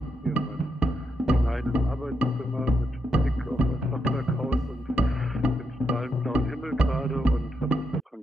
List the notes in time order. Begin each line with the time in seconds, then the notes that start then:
0.26 taiko mid, taiko high
0.35 taiko mid, taiko high, high woodblock
0.59 taiko mid
0.82 taiko, taiko mid, taiko high, high woodblock
1.20 taiko high
1.29 taiko, taiko low-mid, taiko high, high woodblock
1.66 taiko low-mid, taiko high
1.74 taiko, taiko low-mid, taiko high, high woodblock
2.12 taiko high
2.21 taiko low-mid, taiko high, high woodblock
2.44 taiko low-mid
2.58 taiko low-mid, taiko high
2.67 taiko, taiko low-mid, taiko high, high woodblock
3.04 taiko high
3.13 taiko, taiko low-mid, taiko mid, taiko high, high woodblock
3.37 taiko high
3.51 taiko high
3.59 taiko, taiko low-mid, taiko mid, taiko high, high woodblock
3.82 taiko low-mid, taiko mid
3.96 taiko high
4.05 taiko low-mid, taiko mid, taiko high, high woodblock
4.28 taiko low-mid, taiko mid
4.43 taiko high
4.52 taiko, taiko high, high woodblock
4.89 taiko high
4.98 taiko, taiko low-mid, taiko high, high woodblock
5.12 taiko low-mid
5.21 taiko low-mid
5.35 taiko low-mid, taiko high
5.43 taiko, taiko low-mid, taiko high, high woodblock
5.80 taiko low-mid, taiko high
5.89 taiko low-mid, taiko high, high woodblock
6.12 taiko low-mid
6.26 taiko high
6.35 taiko, taiko low-mid, taiko high, high woodblock
6.72 taiko high
6.80 taiko, taiko mid, taiko high, high woodblock
6.93 taiko mid
7.03 taiko mid
7.16 taiko mid, taiko high
7.25 taiko, taiko mid, taiko high, high woodblock
7.61 taiko mid, taiko high
7.71 taiko mid, taiko high, high woodblock
7.93 taiko mid